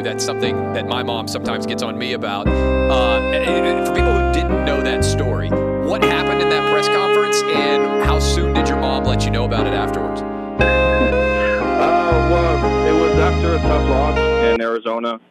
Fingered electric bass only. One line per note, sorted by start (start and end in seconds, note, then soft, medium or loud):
2.46 3.94 C2 medium
3.98 5.01 C2 medium
5.00 6.02 G1 loud
6.02 8.01 C#2 loud
8.05 9.03 C#2 loud
9.06 10.55 G#1 loud
10.59 12.08 C2 loud
12.12 13.09 C2 loud
13.14 13.61 D#2 loud
13.64 14.56 C2 loud